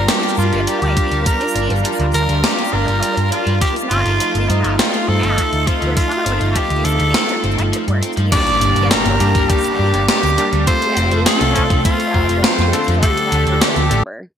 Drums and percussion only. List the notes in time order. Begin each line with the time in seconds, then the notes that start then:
0.08 snare, closed hi-hat
0.23 closed hi-hat
0.53 closed hi-hat
0.67 closed hi-hat
0.82 closed hi-hat
0.97 kick, closed hi-hat
1.11 closed hi-hat
1.26 kick, closed hi-hat
1.41 closed hi-hat
1.56 closed hi-hat
1.70 closed hi-hat
1.85 closed hi-hat
2.00 closed hi-hat
2.14 closed hi-hat
2.29 closed hi-hat
2.44 snare, closed hi-hat
2.59 closed hi-hat
2.88 closed hi-hat
3.03 closed hi-hat
3.17 closed hi-hat
3.32 closed hi-hat
3.47 closed hi-hat
3.61 kick, closed hi-hat
3.76 closed hi-hat
3.91 closed hi-hat
4.06 closed hi-hat
4.20 closed hi-hat
4.35 closed hi-hat
4.50 closed hi-hat
4.64 closed hi-hat
4.79 snare, closed hi-hat
4.94 closed hi-hat
5.23 closed hi-hat
5.38 kick, closed hi-hat
5.53 closed hi-hat
5.67 kick, closed hi-hat
5.82 closed hi-hat
5.97 kick, closed hi-hat
6.11 closed hi-hat
6.26 closed hi-hat
6.41 closed hi-hat
6.56 kick, closed hi-hat
6.70 closed hi-hat
6.85 closed hi-hat
7.00 closed hi-hat
7.14 snare, closed hi-hat
7.29 closed hi-hat
7.44 closed hi-hat
7.58 closed hi-hat
7.73 closed hi-hat
7.88 closed hi-hat
8.03 closed hi-hat
8.17 closed hi-hat
8.32 kick, closed hi-hat, crash
8.47 closed hi-hat
8.61 closed hi-hat
8.76 closed hi-hat
8.91 snare, closed hi-hat
9.06 closed hi-hat
9.20 closed hi-hat
9.35 kick, closed hi-hat
9.50 kick, closed hi-hat
9.64 closed hi-hat
9.94 closed hi-hat
10.08 snare, closed hi-hat
10.23 closed hi-hat
10.38 closed hi-hat
10.53 closed hi-hat
10.67 kick, closed hi-hat
10.82 closed hi-hat
10.97 closed hi-hat
11.11 closed hi-hat
11.26 snare, closed hi-hat
11.41 closed hi-hat
11.56 kick, closed hi-hat
11.70 kick, closed hi-hat
11.85 kick, closed hi-hat
12.00 closed hi-hat
12.14 kick
12.29 closed hi-hat
12.44 snare, closed hi-hat
12.59 closed hi-hat
12.73 closed hi-hat
12.88 closed hi-hat
13.03 kick, closed hi-hat
13.17 closed hi-hat
13.32 closed hi-hat
13.47 closed hi-hat
13.62 snare, closed hi-hat
13.76 closed hi-hat
13.91 closed hi-hat